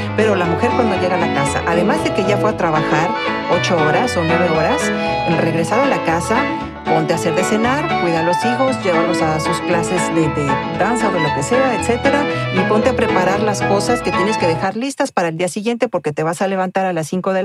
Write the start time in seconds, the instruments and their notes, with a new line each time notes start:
Already playing: upright bass G#1, steel-string acoustic guitar G#2, five-string banjo B3
0.07 fiddle D4, five-string banjo F4, muted resonator guitar played with a steel bar stroke
0.18 steel-string acoustic guitar G#3 B3 F4 G#4, five-string banjo B3, resonator guitar played with a steel bar C#4, fiddle F4
0.32 resonator guitar played with a steel bar F4, five-string banjo F4, steel-string acoustic guitar F4 G#4, fiddle G#4
0.44 upright bass F#2, steel-string acoustic guitar F#2, five-string banjo E4, resonator guitar played with a steel bar F#4, fiddle A4
0.58 five-string banjo A3, resonator guitar played with a steel bar D4, fiddle F#4
0.69 steel-string acoustic guitar E3 A3 C#4 F#4, resonator guitar played with a steel bar C#4, fiddle E4, five-string banjo A4
0.83 resonator guitar played with a steel bar E4, five-string banjo E4, fiddle G#4
0.95 upright bass G#2, steel-string acoustic guitar C#3, five-string banjo A3, resonator guitar played with a steel bar F#4, fiddle A4
1.09 five-string banjo C#4, resonator guitar played with a steel bar F#4, fiddle A#4
1.20 upright bass F#2, steel-string acoustic guitar E3 A3 C#4 F#4, five-string banjo E4, resonator guitar played with a steel bar F#4, fiddle B4
1.35 five-string banjo A3, resonator guitar played with a steel bar A4, fiddle C#5
1.46 steel-string acoustic guitar E2, upright bass E2, five-string banjo B3, resonator guitar played with a steel bar G#4, fiddle B4
1.61 five-string banjo E4, resonator guitar played with a steel bar F#4, fiddle A4
1.72 steel-string acoustic guitar E3 G#3 B3 E4, five-string banjo E4, resonator guitar played with a steel bar E4, fiddle G#4
1.87 five-string banjo B3, resonator guitar played with a steel bar D4, fiddle F#4
1.98 upright bass C#2, steel-string acoustic guitar B2, five-string banjo E4, resonator guitar played with a steel bar E4, fiddle G#4
2.12 five-string banjo E4
2.23 upright bass B1, steel-string acoustic guitar E3 G#3 B3 E4, five-string banjo E4
2.38 five-string banjo B3, steel-string acoustic guitar B3 E4
2.49 upright bass A1, steel-string acoustic guitar A2, five-string banjo E4
2.64 five-string banjo A3, resonator guitar played with a steel bar E4, fiddle G#4
2.75 steel-string acoustic guitar E3 A3 C#4 E4, mandolin A3 E4 C#5 A5, resonator guitar played with a steel bar E4, fiddle A4, five-string banjo A4
2.89 steel-string acoustic guitar C#4 E4, five-string banjo E4, resonator guitar played with a steel bar G#4, fiddle C5
3.01 upright bass E2, steel-string acoustic guitar E2, five-string banjo A3, resonator guitar played with a steel bar A4, fiddle C#5
3.15 five-string banjo C#4, resonator guitar played with a steel bar B4, fiddle D5
3.26 steel-string acoustic guitar E3 A3 C#4 E4, mandolin A3 E4 C#5 A5, resonator guitar played with a steel bar E4, five-string banjo E4, fiddle B4
3.40 five-string banjo A3, resonator guitar played with a steel bar A4, fiddle C#5
3.52 upright bass B1, steel-string acoustic guitar B2, five-string banjo B3, resonator guitar played with a steel bar B4, fiddle D5
3.66 five-string banjo D4, resonator guitar played with a steel bar D4, fiddle F#4
3.77 steel-string acoustic guitar F#3 B3 D4 F#4, mandolin B3 F#4 D5 F#5, resonator guitar played with a steel bar F#4, five-string banjo F#4, fiddle B4
3.92 five-string banjo B3, resonator guitar played with a steel bar B4, fiddle D5
4.03 upright bass F#1, steel-string acoustic guitar F#2, five-string banjo D4, resonator guitar played with a steel bar B4, fiddle D5
4.17 five-string banjo F#4, resonator guitar played with a steel bar B4, fiddle D#5
4.28 steel-string acoustic guitar F#3 B3 D4 F#4, mandolin B3 F#4 D5 F#5, five-string banjo A4, resonator guitar played with a steel bar B4, fiddle E5
4.43 five-string banjo B3, resonator guitar played with a steel bar D5, fiddle F#5
4.54 upright bass E2, steel-string acoustic guitar E2, five-string banjo E4, resonator guitar played with a steel bar E5, fiddle G#5
4.69 five-string banjo B3, resonator guitar played with a steel bar G#4, fiddle B4
4.79 steel-string acoustic guitar D3 G#3 B3 E4, mandolin D4 G#4 E5 B5, five-string banjo E4, resonator guitar played with a steel bar B4, fiddle D5
4.94 five-string banjo E4, resonator guitar played with a steel bar E5, fiddle G#5
5.06 upright bass C#2, steel-string acoustic guitar B2, five-string banjo A3
5.12 five-string banjo B3
5.21 five-string banjo D4
5.31 upright bass B1, steel-string acoustic guitar D3 G#3 B3 E4, mandolin D4 G#4 E5 B5, five-string banjo E4
5.47 five-string banjo B3
5.57 upright bass A1, steel-string acoustic guitar A2, five-string banjo E3
5.71 five-string banjo A3, resonator guitar played with a steel bar A4, fiddle C#5
5.83 steel-string acoustic guitar E3 A3 C#4 E4, mandolin A3 E4 C#5 A5, five-string banjo E4, resonator guitar played with a steel bar A4, fiddle C5
5.98 five-string banjo A4
6.09 upright bass E1, steel-string acoustic guitar E2, five-string banjo A3, resonator guitar played with a steel bar A4, fiddle C#5
6.23 resonator guitar played with a steel bar A4, five-string banjo A4, fiddle C#5
6.34 steel-string acoustic guitar E3 A3 C#4 E4, mandolin A3 E4 C#5 A5, five-string banjo A3, resonator guitar played with a steel bar C#5, fiddle E5
6.49 steel-string acoustic guitar C#4 E4, five-string banjo A4
6.60 upright bass D2, steel-string acoustic guitar D3, five-string banjo F#4
6.76 five-string banjo D4
6.85 steel-string acoustic guitar D3 A3 D4 F#4, mandolin A3 F#4 D5 F#5, five-string banjo A4
7.02 five-string banjo A3
7.12 upright bass A1, steel-string acoustic guitar A2, five-string banjo A4, fiddle A4
7.27 five-string banjo F#4, fiddle G#4
7.38 steel-string acoustic guitar D3 A3 D4 F#4, mandolin A3 F#4 D5 F#5, five-string banjo A4, fiddle B4
7.52 steel-string acoustic guitar D4 F#4, five-string banjo D4, fiddle C#5
7.63 upright bass D2, steel-string acoustic guitar D3, five-string banjo A3, fiddle D5
7.79 five-string banjo D4, fiddle E5
7.89 steel-string acoustic guitar D3 A3 D4 F#4, mandolin A3 F#4 D5 F#5, five-string banjo F#4, fiddle F#5
8.04 five-string banjo A3, steel-string acoustic guitar D4 F#4, fiddle G#5
8.16 upright bass A1, steel-string acoustic guitar C#3, five-string banjo F#4, fiddle A5
8.30 five-string banjo A4
8.41 steel-string acoustic guitar B2, mandolin A3 F#4 D5 F#5, five-string banjo D4
8.56 five-string banjo F#4, fiddle F#5
8.67 upright bass A1, steel-string acoustic guitar A2, five-string banjo E4, fiddle E5
8.81 five-string banjo A3, fiddle D5
8.92 steel-string acoustic guitar E3 A3 C#4 E4, mandolin A3 E4 C#5 A5, five-string banjo A4, fiddle C#5
9.07 five-string banjo A3, steel-string acoustic guitar C#4 E4, fiddle B4
9.19 upright bass E1, steel-string acoustic guitar E2, five-string banjo E4, fiddle C#5
9.34 five-string banjo A3
9.44 steel-string acoustic guitar E3 A3 C#4 E4, mandolin A3 E4 C#5 A5, five-string banjo C#4, fiddle B4
9.59 steel-string acoustic guitar C#4 E4, five-string banjo E4, fiddle G#4
9.70 upright bass A1, steel-string acoustic guitar A2, five-string banjo E4, fiddle A4
9.85 five-string banjo C#4, fiddle G#4
9.96 steel-string acoustic guitar E3 A3 C#4 E4, mandolin A3 E4 C#5 A5, fiddle F#4, five-string banjo A4
10.11 five-string banjo A3, steel-string acoustic guitar C#4 E4, fiddle F4
10.22 upright bass E1, steel-string acoustic guitar E2, fiddle E4, five-string banjo A4
10.37 five-string banjo E4
10.47 steel-string acoustic guitar E3 A3 C#4 E4, mandolin A3 E4 C#5 A5, five-string banjo A4, fiddle B4
10.62 five-string banjo C#4, fiddle G#4
10.74 upright bass A1, steel-string acoustic guitar A2, five-string banjo E4, fiddle A4
10.89 five-string banjo A3
10.99 steel-string acoustic guitar E3 A3 C#4 E4, mandolin A3 E4 C#5 A5, five-string banjo A4
11.15 five-string banjo A3, fiddle B5
11.26 upright bass E1, steel-string acoustic guitar E2, five-string banjo E4, fiddle A5
11.41 five-string banjo A3, fiddle C#5
11.52 steel-string acoustic guitar E3 A3 C#4 E4, mandolin A3 E4 C#5 A5, five-string banjo C#4, fiddle E5
11.67 five-string banjo E4, fiddle A5
11.78 upright bass E1, steel-string acoustic guitar E2, five-string banjo E4, fiddle G#5
11.93 fiddle F#5
12.04 steel-string acoustic guitar E3 G#3 B3 E4, mandolin B3 E4 B4 G#5, five-string banjo E4, fiddle E5
12.19 five-string banjo B3, fiddle D5
12.30 upright bass B1, steel-string acoustic guitar B2, five-string banjo E4, fiddle E5
12.44 five-string banjo B3, fiddle D5
12.56 steel-string acoustic guitar E3 G#3 B3 E4, mandolin B3 E4 B4 G#5, five-string banjo E4, fiddle C#5
12.71 five-string banjo E4, fiddle C5
12.82 upright bass E1, steel-string acoustic guitar E2, five-string banjo A3, fiddle B4
12.88 five-string banjo B3
12.97 fiddle A4
13.08 upright bass D2, steel-string acoustic guitar E3 G#3 B3 E4, mandolin B3 E4 B4 G#5, five-string banjo E4, fiddle G#4
13.23 five-string banjo E4, fiddle F#4
13.35 upright bass C#2, steel-string acoustic guitar B2, five-string banjo E4, fiddle G#4
13.49 five-string banjo B3
13.60 upright bass B1, steel-string acoustic guitar E3 G#3 B3 E4, mandolin B3 E4 B4 G#5, five-string banjo E4
13.76 five-string banjo B3
13.87 upright bass A1, steel-string acoustic guitar A2, five-string banjo E4, fiddle E5
14.02 five-string banjo C#4, fiddle G#5
14.12 upright bass A1, steel-string acoustic guitar E3 A3 C#4 E4, mandolin A3 E4 C#5 A5, five-string banjo A4, fiddle B5
14.27 five-string banjo A3, fiddle A5
14.38 upright bass B1, steel-string acoustic guitar B2, five-string banjo A4, fiddle G#5
14.54 five-string banjo E4